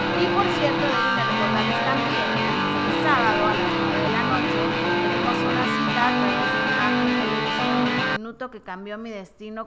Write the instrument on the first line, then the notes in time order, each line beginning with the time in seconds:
overdriven electric guitar
0.00 G2 E3
0.13 G2 F3
0.39 G2 F3
0.51 G2 E3
0.78 G2 E3
0.91 C3 G3
1.16 C3 G3
1.30 C3 A3
1.56 C3 A3
1.70 C3 A#3
1.96 C3 A#3
2.09 C3 A3
2.36 C3 A3
2.48 G2 D3
2.74 G2 D3
2.88 G2 E3
3.13 G2 E3
3.26 G2 F3
3.52 G2 F3
3.65 G2 E3
3.91 G2 E3
4.05 G2 D3
4.31 G2 D3
4.44 G2 E3
4.70 G2 E3
4.84 G2 F3
5.10 G2 F3
5.22 G2 E3
5.49 G2 E3
5.62 D3 A3
5.88 D3 A3
6.01 D3 B3
6.27 D3 B3
6.41 D3 C4
6.67 D3 C4
6.80 D3 B3
7.06 D3 B3
7.19 D3 A3
7.45 D3 A3
7.59 D3 B3
7.85 D3 B3
7.98 D3 C4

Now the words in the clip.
Y por cierto, déjenme recordarles también que este sábado a las 9 de la noche tenemos una cita a través de Imagen Televisión en el minuto que cambió mi destino